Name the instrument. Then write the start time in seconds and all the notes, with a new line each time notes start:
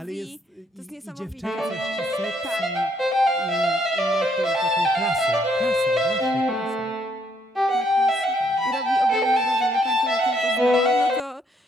violin
1.44 A3
1.60 D5
1.72 E5
1.98 C5
2.13 D5
2.24 E5
2.49 E5
2.63 F5
2.75 G5
2.99 C5
3.14 G5
3.26 F5
3.50 E5
3.63 F5
3.85 E5
3.98 D5
4.22 C5
4.45 E5
4.57 A5
4.85 G5
4.95 F5
5.20 E5
5.33 D5
5.45 C5
5.96 E5
6.22 C4
6.48 A3
7.56 G4
7.71 F#5
7.83 G5
8.08 E5
8.23 F#5
8.34 G5
8.59 B5
8.73 A5
8.85 G5
9.11 A4
9.24 G5
9.36 A5
9.61 F#5
9.75 G5
9.84 A5
10.08 E5
10.21 F#5
10.34 E5
10.59 B3
10.74 E5
10.85 F#5
11.09 C5